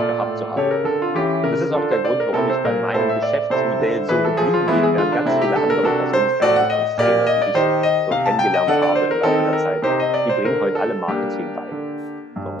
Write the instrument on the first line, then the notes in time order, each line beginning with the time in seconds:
grand piano
Already playing: A#2 F4 A4 D5
0.25 A2
0.56 C#3 G4 A4 C#5
0.71 A#4
0.84 D3 A4
1.02 F4
1.14 E3 C#4 E4 G4
1.43 C#3 A#4
1.74 D3 D4 F4 A4
1.91 C5
2.05 D5
2.20 A#4
2.33 C3 C4 E4 A4
2.50 C5
2.64 A#2 A#4
2.93 A2 E4 A4 C5
3.09 E5
3.22 D5
3.50 C3 E4 A4 C5
3.79 D3
4.08 E3 E4 G#4 B4
4.25 A4
4.37 F3 G#4
4.54 F4
4.67 E3 G#3 B3 E4
4.83 G#4
4.97 D3 F4
5.12 D4
5.26 C3 A3 C4 E4
5.42 G4
5.55 D3 A4
5.70 A#4
5.84 C3 D4 F#4 A4
6.13 C5
6.41 A2 F#4 A4 D5
6.56 F#5
6.70 D#5
6.98 A#2 G4 A#4 D5
7.27 D#5
7.42 D5
7.54 D#3 D#4 G4 C5
7.83 D#5
8.11 C3 F5
8.26 A5
8.39 G5
8.54 D#5
8.67 D3 A4 D5 F#5
8.82 D5
8.95 C5
9.11 A#4
9.23 D#3 C4 D#4 A4
9.53 A#4
9.82 C3 D#4 G4 C5
10.00 D#5
10.14 D5
10.29 C5
10.45 D3 A#4
10.75 A4
11.08 G3 A#3 D4 G4
11.72 D3
12.36 G2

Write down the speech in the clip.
gehabt zu haben. Mhm. Und das ist auch der Grund, warum ich bei meinem Geschäftsmodell so geblieben bin, während ganz viele andere Persönlichkeitsentwicklungstrainer, die ich so kennengelernt habe im Laufe der Zeit, die bringen heute alle Marketing bei. Mhm. So,